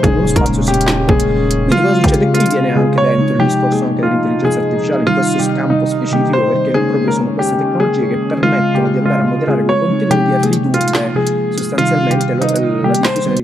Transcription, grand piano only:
X:1
M:4/4
L:1/16
Q:1/4=143
K:Fm
V:1 name="Grand piano"
A3 B z2 G4 A6 | F3 G z2 F4 A2 d4 | G3 A z2 F4 A6 | F3 G z2 E4 G2 c4 |
A3 B z2 G4 A6 | F3 G z2 F4 A2 d4 | G3 A z2 F4 A6 | F3 G z2 E4 G2 c4 |]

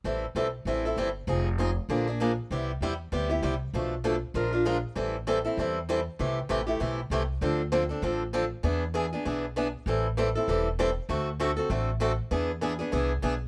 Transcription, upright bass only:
X:1
M:4/4
L:1/8
Q:"Swing" 1/4=196
K:Am
V:1 name="Upright bass" clef=bass
A,,,2 B,,,2 A,,,2 G,,,2 | F,,,4 _B,,,4 | C,,2 E,,2 D,,2 C,,2 | B,,,4 _B,,,4 |
A,,,4 E,,4 | C,,2 A,,,2 B,,,2 C,,2 | D,,4 A,,,4 | E,,4 B,,,4 |
A,,,4 E,,,4 | D,,4 A,,,4 | E,,4 C,,2 B,,,2 |]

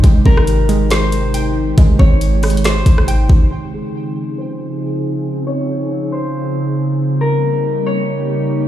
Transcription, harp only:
X:1
M:4/4
L:1/8
Q:1/4=138
K:Dblyd
V:1 name="Harp"
z B z2 c4 | z d z2 c2 z2 | z A z2 c4 | z d z2 c2 z2 |
z B z2 d4 |]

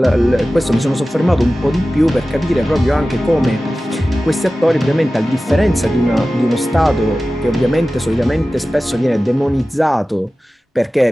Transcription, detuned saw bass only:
X:1
M:4/4
L:1/16
Q:"Swing 16ths" 1/4=88
K:Fm
V:1 name="Detuned saw bass" clef=bass
F,,,3 F,,, z4 A,,,2 F,,,6 | F,,,3 F,,, z12 | F,,,3 F,,, z4 A,,,2 F,,,6 | F,,,3 F,,, z12 |]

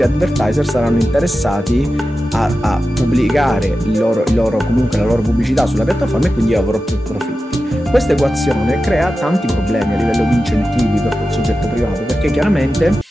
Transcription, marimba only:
X:1
M:4/4
L:1/16
Q:"Swing 16ths" 1/4=92
K:Gdor
V:1 name="Marimba"
D2 F z G A3 B3 D3 F z | C2 E z G A3 c3 C3 E z | C2 D z E G3 A z2 C C z D c | C2 D z F A3 c3 C3 D z |
D2 F z G A3 B3 D3 F z |]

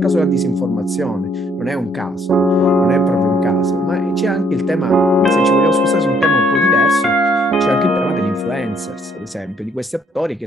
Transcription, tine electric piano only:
X:1
M:4/4
L:1/8
Q:1/4=92
K:Db
V:1 name="Tine electric piano"
[G,DFA]6- [G,DFA] [G,DFA] | [G,DFA]6- [G,DFA] [G,DFA] | [A,DFB]6- [A,DFB] [A,DFA] | [G,CFB]6- [G,CFB] [G,CFA] |]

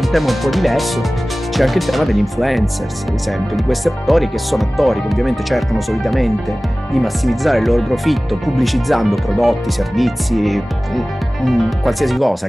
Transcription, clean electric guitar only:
X:1
M:4/4
L:1/16
Q:1/4=118
K:Gm
V:1 name="Clean electric guitar"
F, F, F, F, D F F, d D F d F, F, D B f | F, F, F, F, B, D F, G B, D G F, F, B, F B | G, G, G, G, E G G, e E G e G, G, E c g | F, F, F, F, B, D F, G B, D G F, F, B, F B |
F, F, F, F, D F F, d D F d F, F, D B f | F, F, F, F, B, D F, G B, D G F, F, B, F B |]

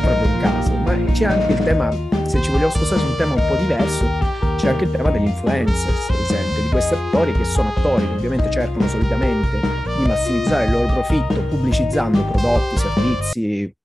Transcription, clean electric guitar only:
X:1
M:4/4
L:1/8
Q:1/4=144
K:Eb
V:1 name="Clean electric guitar"
E F G2 F E E2 | E F G2 G B B2 | E F G2 G B B2 | E F A2 A c c2 |
E F A2 A c c2 | E F G2 G B B2 | E F G2 G B B2 | E F G2 G B c2 |]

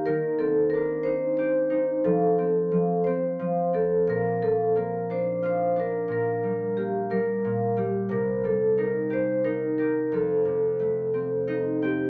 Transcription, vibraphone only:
X:1
M:6/8
L:1/8
Q:3/8=60
K:Fmix
V:1 name="Vibraphone"
B A B c c2 | A3 c2 A | B A B c c B | B2 G B2 G |
B A B c B B | A4- A G |]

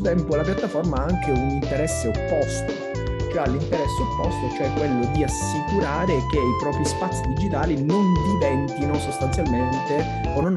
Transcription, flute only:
X:1
M:4/4
L:1/8
Q:1/4=115
K:Gmix
V:1 name="Flute"
z d2 z g2 e2 | ^c3 B2 z b2 | a g3 a2 b2 | c' a4 z b2 |
a g3 a2 g ^g |]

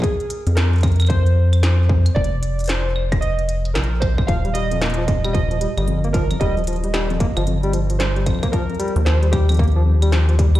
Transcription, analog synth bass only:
X:1
M:4/4
L:1/16
Q:"Swing 16ths" 1/4=113
K:Eb
V:1 name="Analog synth bass" clef=bass
z3 F,,12 z | F,,,12 B,,,3 z | E,,,8- E,,,2 z G,,,4 z | E,,,6 z G,,,6- G,,, z2 |
z3 E,,12 z |]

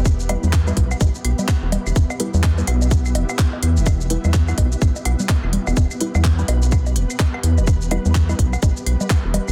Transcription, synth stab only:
X:1
M:4/4
L:1/16
Q:"Swing 16ths" 1/4=126
K:Em
V:1 name="Synth stab"
z2 [G,EB] z2 [G,EB] z8 z2 | z2 [G,EB] z2 [G,EB] z8 z2 | z2 [G,EB] z2 [G,EB] z8 z2 | z2 [G,EB] z2 [G,EB] z8 z2 |
z2 [G,EB] z2 [G,EB] z8 z2 |]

